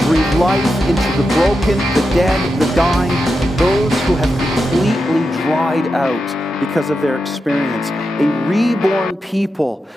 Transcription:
0.00 C2 C3 G3, snare
0.15 C2 C3 G3 C4, kick
0.32 C2 C3 G3, kick, open hi-hat
0.48 C2 C3 G3 C4
0.64 C2 C3 G3, snare, open hi-hat
0.80 C2 C3 G3, kick
0.97 C2 C3 G3 C4, kick, open hi-hat
1.13 C2 C3 G3
1.29 C2 C3 G3 C4, snare, open hi-hat
1.45 C3 G3, kick
1.62 C2 C3 G3, kick, open hi-hat
1.79 C2 C3 G3 C4
1.94 C2 C3 G3, snare, open hi-hat
2.11 A1 C3 G3, kick
2.27 F1 F2 C3 F3, kick, open hi-hat
2.44 F1 F2 C3
2.60 F1 F2 C3, snare, open hi-hat
2.77 F1 F2 C3 F3, kick
2.93 F1 F2 C3, kick, open hi-hat
3.09 F1 F2 C3 F3
3.26 F1 F2 C3, snare, open hi-hat
3.42 F1 F2 C3, kick
3.58 F1 F2 C3 F3, kick, open hi-hat
3.74 F1 F2 C3
3.91 F1 F2 C3 F3, snare, open hi-hat
4.07 F2 C3, kick
4.23 F1 F2 C3, kick, open hi-hat
4.39 F1 F2 C3 F3
4.55 F1 F2 C3, snare, open hi-hat
4.72 D2 F2 C3, snare
4.87 F2 C3 F3
5.37 F2 C3 F3
6.03 G2 D3 G3
6.53 G2 D3 G3
7.49 A2 E3 A3
7.99 A2 E3 A3
8.80 A2 E3 A3

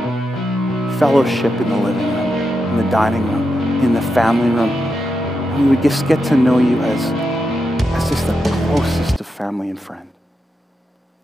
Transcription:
0.04 B2
0.35 F#3
0.69 B2
1.01 A#3
1.34 F#3
1.66 A#3
1.98 D#4
2.30 A#3
2.64 F#2
2.96 E3
3.27 C#3
3.59 A#3
3.92 E3
4.25 A#3
4.57 E4
4.91 A#3
5.23 F#2
5.55 E3
5.87 C#3
6.18 A#3
6.51 E3
6.83 A#3
7.15 E4
7.48 A#3
7.79 E1 E3, kick, ride
8.12 E1 G#3, ride
8.44 E1 E3, snare, ride
8.77 B3, ride
9.09 E1 G#3, kick, ride

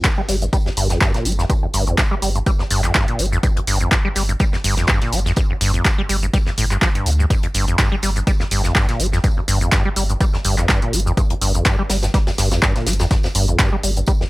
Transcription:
0.04 G2, kick, snare, clap, closed hi-hat, tambourine, shaker
0.18 G3
0.28 G1 G3, snare, open hi-hat, tambourine, shaker
0.42 G2, closed hi-hat, shaker
0.53 G3, kick, closed hi-hat, tambourine, shaker
0.66 F2, snare
0.77 G1 G2, open hi-hat, tambourine, shaker
0.90 F2, snare, closed hi-hat, shaker
1.01 G2, kick, snare, clap, tambourine, shaker
1.14 A#2, snare, closed hi-hat
1.25 G1 G3, open hi-hat, tambourine, shaker
1.32 closed hi-hat
1.39 F2, snare, shaker
1.50 G2, kick, closed hi-hat, tambourine, shaker
1.63 F2
1.73 G1 G2, open hi-hat, tambourine, shaker
1.87 F2, closed hi-hat, shaker
1.98 G2, kick, snare, clap, closed hi-hat, tambourine, shaker
2.11 G3
2.22 G1 G3, open hi-hat, tambourine, shaker
2.35 G2, closed hi-hat, shaker
2.46 G3, kick, closed hi-hat, tambourine, shaker
2.59 F2, snare
2.71 G1 G2, open hi-hat, tambourine, shaker
2.84 F2, clap, closed hi-hat, shaker
2.95 G2, kick, snare, clap, tambourine, shaker
3.08 A#2, closed hi-hat
3.19 G1 G3, open hi-hat, tambourine, shaker
3.26 closed hi-hat
3.32 F2, shaker
3.43 G2, kick, closed hi-hat, tambourine, shaker
3.56 F2, closed hi-hat
3.67 G1 G2, open hi-hat, tambourine, shaker
3.81 F2, closed hi-hat, shaker
3.91 kick, snare, clap, closed hi-hat, tambourine, shaker
4.05 G3
4.15 G1 G3, snare, open hi-hat, tambourine, shaker
4.29 G2, closed hi-hat, shaker
4.40 G3, kick, closed hi-hat, tambourine, shaker
4.53 F2, snare
4.64 G1 G2, open hi-hat, tambourine, shaker
4.77 F2, snare, closed hi-hat, shaker
4.87 G2, kick, snare, clap, tambourine, shaker
5.01 A#2, snare, closed hi-hat
5.12 G1 G3, open hi-hat, tambourine, shaker
5.19 closed hi-hat
5.26 F2, snare, shaker
5.36 G2, kick, closed hi-hat, tambourine, shaker
5.50 F2
5.61 G1 G2, open hi-hat, tambourine, shaker
5.74 F2, closed hi-hat, shaker
5.85 G2, kick, snare, clap, closed hi-hat, tambourine, shaker
5.98 G3
6.09 G1 G3, open hi-hat, tambourine, shaker
6.23 G2, closed hi-hat, shaker
6.33 G3, kick, closed hi-hat, tambourine, shaker
6.46 F2, snare
6.57 G1 A2, open hi-hat, tambourine, shaker
6.71 G2, clap, closed hi-hat, shaker
6.82 F3, kick, snare, clap, tambourine, shaker
6.95 G2, closed hi-hat
7.06 D2 C3, open hi-hat, tambourine, shaker
7.13 closed hi-hat
7.19 G2, shaker
7.30 G2, kick, closed hi-hat, tambourine, shaker
7.43 F2, closed hi-hat
7.54 G1 G2, open hi-hat, tambourine, shaker
7.68 F2, closed hi-hat, shaker
7.79 G2, kick, snare, clap, closed hi-hat, tambourine, shaker
7.92 G3
8.02 G1 G3, snare, open hi-hat, tambourine, shaker
8.16 G2, closed hi-hat, shaker
8.27 G3, kick, closed hi-hat, tambourine, shaker
8.40 F2, snare
8.51 G1 G2, open hi-hat, tambourine, shaker
8.64 F2, snare, closed hi-hat, shaker
8.75 G2, kick, snare, clap, tambourine, shaker
8.89 A#2, snare, closed hi-hat
9.00 G1 G3, open hi-hat, tambourine, shaker
9.06 closed hi-hat
9.12 F2, snare, shaker
9.24 G2, kick, closed hi-hat, tambourine, shaker
9.37 F2
9.48 G1 G2, open hi-hat, tambourine, shaker
9.61 F2, closed hi-hat, shaker
9.72 G2, kick, snare, clap, closed hi-hat, tambourine, shaker
9.85 G3
9.96 G1 G3, open hi-hat, tambourine, shaker
10.10 G2, closed hi-hat, shaker
10.21 G3, kick, closed hi-hat, tambourine, shaker
10.34 F2, snare
10.44 G1 G2, open hi-hat, tambourine, shaker
10.58 F2, clap, closed hi-hat, shaker
10.69 G2, kick, snare, clap, tambourine, shaker
10.82 A#2, closed hi-hat
10.93 G1 G3, open hi-hat, tambourine, shaker
11.00 closed hi-hat
11.06 F2, shaker
11.17 G2, kick, closed hi-hat, tambourine, shaker
11.30 F2, closed hi-hat
11.41 G1 G2, open hi-hat, tambourine, shaker
11.55 F2, closed hi-hat, shaker
11.65 G2, kick, snare, clap, closed hi-hat, tambourine, shaker
11.79 G3
11.90 G1 G3, snare, open hi-hat, tambourine, shaker
12.03 G2, snare, closed hi-hat, tambourine, shaker
12.14 G3, kick, snare, closed hi-hat, tambourine, shaker
12.27 F2, snare, tambourine
12.38 G1 G2, snare, open hi-hat, tambourine, shaker
12.51 F2, snare, closed hi-hat, tambourine, shaker
12.62 G2, kick, snare, clap, tambourine, shaker
12.76 A#2, snare, closed hi-hat
12.87 G1 G3, snare, open hi-hat, tambourine, shaker
12.93 closed hi-hat
12.99 F2, snare, tambourine, shaker
13.11 G2, kick, snare, closed hi-hat, tambourine, shaker
13.23 F2, snare, tambourine
13.35 G1 G2, open hi-hat, tambourine, shaker
13.48 F2, closed hi-hat, shaker
13.59 G2, kick, snare, clap, closed hi-hat, tambourine, shaker
13.73 G3
13.83 G1 G3, open hi-hat, tambourine, shaker
13.97 G2, closed hi-hat, shaker
14.06 G3, kick, closed hi-hat, tambourine, shaker
14.21 F2, snare

